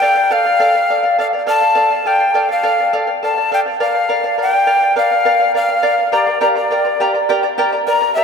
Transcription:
Already playing: quena G5
0.01 charango A4 D5 F5
0.16 charango D5 F5
0.31 charango A4 D5 F5, quena F5
0.45 charango D5 F5
0.60 charango A4 D5 F5
0.74 charango D5 F5
0.90 charango A4 D5 F5
1.03 charango D5 F5
1.19 charango A4 D5 F5, quena F5
1.33 charango D5 F5
1.47 charango A4 D5 F5, quena A5
1.61 charango D5 F5
1.75 charango A4 D5 F5
1.90 charango D5 F5
2.05 charango A4 D5 F5, quena G5
2.20 charango D5 F5
2.34 charango A4 D5 F5
2.49 charango D5 F5, quena F5
2.63 charango A4 D5 F5
2.79 charango D5 F5
2.93 charango A4 D5 F5
3.07 charango D5 F5
3.23 charango A4 D5 F5, quena A5
3.36 charango D5 F5
3.51 charango A4 D5 F5, quena G5
3.66 charango D5 F5
3.80 charango A#4 D5 F5, quena F5
3.95 charango D5 F5
4.09 charango A#4 D5 F5
4.24 charango D5 F5
4.38 charango A#4 D5 F5
4.42 quena G5
4.53 charango D5 F5
4.67 charango A#4 D5 F5
4.81 charango D5 F5
4.96 charango A#4 D5 F5, quena F5
5.11 charango D5 F5
5.25 charango A#4 D5 F5
5.40 charango D5 F5
5.54 charango A#4 D5 F5, quena F5
5.69 charango D5 F5
5.83 charango A#4 D5 F5
5.98 charango D5 F5
6.12 charango G4 A#4 D5 G5 A#5, quena D5
6.27 charango A#4 D5 A#5
6.41 charango G4 A#4 D5 G5 A#5, quena D5
6.56 charango A#4 D5 A#5, quena D5
6.71 charango A#4 D5 G5 A#5
6.85 charango A#4 D5 A#5
7.00 charango G4 A#4 D5 G5 A#5
7.14 charango A#4 D5 A#5
7.29 charango G4 A#4 D5 G5 A#5
7.43 charango A#4 D5 A#5
7.58 charango G4 A#4 D5 G5 A#5
7.73 charango A#4 D5 A#5
7.87 charango A#4 D5 G5 A#5, quena A#5
8.01 charango A#4 D5 A#5
8.15 charango G4 A#4 D5 G5 A#5, quena E5

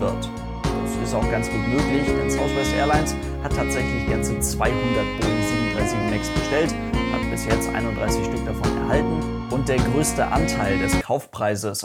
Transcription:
Already playing: analog synth bass A#1, upright piano A#2 A#3 C#4 F#4 A#4, string section A#4 C#5 F#5 C#6
0.08 closed hi-hat
0.36 analog synth bass A#1, closed hi-hat, floor tom
0.64 analog synth bass A#1, upright piano A#3 C#4 F#4 G#4, cello A#3, kick, snare, clap, closed hi-hat
0.93 analog synth bass A#1, closed hi-hat
1.21 analog synth bass A#1, upright piano A#3 C#4 F#4 A#4, cello C#4, kick, closed hi-hat
1.51 analog synth bass A#1, closed hi-hat
1.78 analog synth bass A#1, upright piano A#3 C#4 F#4 A#4, kick, snare, clap, closed hi-hat
2.06 analog synth bass C#2, upright piano C#3 G#3 C#4 F4 G#4, string section G#4 F5, kick, closed hi-hat
2.36 cello D#4, closed hi-hat
2.65 analog synth bass C#2, closed hi-hat, floor tom
2.92 analog synth bass C#2, upright piano G#3 C#4 F4 G#4, kick, snare, clap, closed hi-hat
3.22 analog synth bass C#2, closed hi-hat
3.50 analog synth bass C#2, upright piano G#3 C#4 F4 G#4, cello C#4, kick, closed hi-hat
3.79 analog synth bass C#2, closed hi-hat
4.07 analog synth bass C#2, upright piano G#3 C#4 F4 G#4, kick, snare
4.22 high tom
4.36 analog synth bass C#2, mid tom
4.50 floor tom
4.64 analog synth bass G#1, upright piano G#2 G#3 C4 D#4 G#4, cello C4, string section C5 D#5 C6, kick, closed hi-hat
4.93 analog synth bass G#1, closed hi-hat, floor tom
5.21 analog synth bass G#1, upright piano G#3 C4 D#4 G#4, cello D#4, kick, snare, clap, closed hi-hat
5.51 analog synth bass G#1, closed hi-hat
5.78 analog synth bass G#1, upright piano G#3 C4 D#4 F#4, cello F4, kick, closed hi-hat
6.08 analog synth bass A#1, cello D#4, closed hi-hat
6.35 analog synth bass G#1, upright piano G#3 C4 D#4 G#4, kick, snare, clap, closed hi-hat
6.65 analog synth bass G#1, cello A#3, closed hi-hat
6.92 analog synth bass A#1, upright piano A#2 A#3 C#4 F4 A#4, cello C4, string section A#4 F5 C#6, kick, closed hi-hat
7.22 analog synth bass A#1, cello C#4, closed hi-hat, floor tom
7.50 analog synth bass A#1, upright piano A#3 C#4 F4 A#4, kick, snare, clap, closed hi-hat
7.65 closed hi-hat
7.79 analog synth bass A#1, closed hi-hat
8.06 analog synth bass A#1, upright piano A#3 C#4 F4 A#4, kick, closed hi-hat
8.35 analog synth bass C2, closed hi-hat
8.63 analog synth bass A#1, upright piano A#3 C#4 F4 G#4, kick, snare, clap, closed hi-hat
8.79 floor tom
8.92 analog synth bass A#1, upright piano A#2 A#3 C#4 F#4 A#4, string section F#5, kick, closed hi-hat
9.21 closed hi-hat
9.50 analog synth bass A#1, closed hi-hat, floor tom
9.78 analog synth bass A#1, upright piano A#3 C#4 F#4 A#4, cello A#3, kick, snare, clap, closed hi-hat
10.07 analog synth bass A#1, closed hi-hat
10.34 analog synth bass A#1, upright piano A#3 C#4 F#4 C#5, cello C#4, kick, closed hi-hat
10.64 analog synth bass A#1, cello C#4, closed hi-hat
10.92 analog synth bass A#1, upright piano A#3 C#4 F#4 A#4, kick, snare, clap, closed hi-hat

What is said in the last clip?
wird. Das ist auch ganz gut möglich, denn Southwest Airlines hat tatsächlich ganze 200 Boeing 737 MAX bestellt, hat bis jetzt 31 Stück davon erhalten. Und der größte Anteil des Kaufpreises